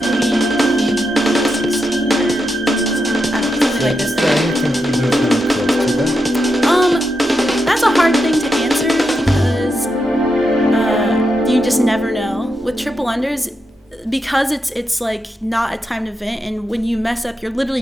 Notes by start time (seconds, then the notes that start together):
Already playing: G6
0.03 snare, open hi-hat, shaker
0.13 snare
0.22 kick, open hi-hat, shaker
0.32 snare
0.41 snare, open hi-hat, shaker
0.51 snare, closed hi-hat
0.59 snare, open hi-hat, shaker
0.78 open hi-hat
0.88 kick, closed hi-hat
0.97 open hi-hat, shaker
1.16 snare, open hi-hat, shaker
1.26 snare, open hi-hat
1.35 snare, open hi-hat, shaker
1.45 snare, open hi-hat
1.54 snare, open hi-hat, shaker
1.64 kick
1.73 open hi-hat, shaker
1.83 snare
1.92 open hi-hat, shaker
2.11 snare, open hi-hat, shaker
2.20 snare
2.29 kick, open hi-hat, shaker
2.39 snare
2.48 open hi-hat, shaker
2.67 snare, open hi-hat, shaker
2.77 shaker
2.86 snare, open hi-hat
2.95 shaker
3.05 snare, open hi-hat, shaker
3.15 snare
3.24 kick, open hi-hat, shaker
3.34 snare
3.42 snare, open hi-hat, shaker
3.52 snare, closed hi-hat
3.61 snare, open hi-hat, shaker
3.80 open hi-hat
3.90 kick, closed hi-hat
3.99 open hi-hat, shaker
4.18 snare, open hi-hat, shaker
4.23 snare, open hi-hat
4.28 snare, open hi-hat
4.32 snare, open hi-hat
4.37 snare, open hi-hat, shaker
4.55 snare, open hi-hat, shaker
4.65 kick, snare
4.74 open hi-hat, shaker
4.84 snare
4.93 kick, open hi-hat, shaker
5.03 snare
5.12 snare, open hi-hat, shaker
5.22 snare
5.31 snare, open hi-hat, shaker
5.41 snare
5.50 snare, open hi-hat, shaker
5.60 snare
5.69 snare, open hi-hat, shaker
5.79 snare
5.88 open hi-hat, shaker
5.97 snare
6.07 snare, open hi-hat, shaker
6.16 snare
6.25 kick, open hi-hat, shaker
6.35 snare
6.44 snare, open hi-hat, shaker
6.54 snare, closed hi-hat
6.63 snare, open hi-hat, shaker
6.82 open hi-hat
6.92 kick, closed hi-hat
7.01 open hi-hat, shaker
7.20 snare, open hi-hat, shaker
7.30 snare, open hi-hat
7.38 snare, open hi-hat, shaker
7.49 snare, open hi-hat
7.58 snare, open hi-hat, shaker
7.67 kick
7.76 open hi-hat, shaker
7.86 snare
7.95 snare, open hi-hat, shaker
8.05 snare
8.14 snare, open hi-hat, shaker
8.24 snare
8.33 kick, open hi-hat, shaker
8.43 snare
8.52 snare, open hi-hat, shaker
8.70 snare, open hi-hat
8.81 kick, closed hi-hat
8.89 snare, open hi-hat, shaker
9.00 snare, open hi-hat
9.09 snare, open hi-hat, shaker
9.18 kick, snare
9.27 A3 C4 D4 F4, snare, floor tom, open hi-hat